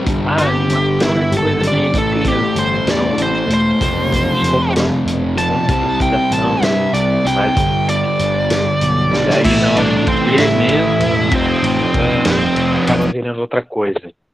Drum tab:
CC |------------|------------|------------|------------|
RD |------------|------------|------------|------------|
HH |x-x-x-x-x-x-|x-x-x-x-x-x-|x-x-x-x-x-x-|x-x-x-x-x-x-|
SD |------o-----|------o-----|------o-----|------o-----|
BD |o-----------|o-o---------|o-o---------|o-o---------|

CC |------------|x-----------|------------|
RD |------------|--x-x-x-x-x-|x-x-x-x-x-x-|
HH |x-x-x-x-x---|------------|------------|
SD |------o---oo|------o-----|------o-----|
BD |o-----------|o---o-------|o---o-------|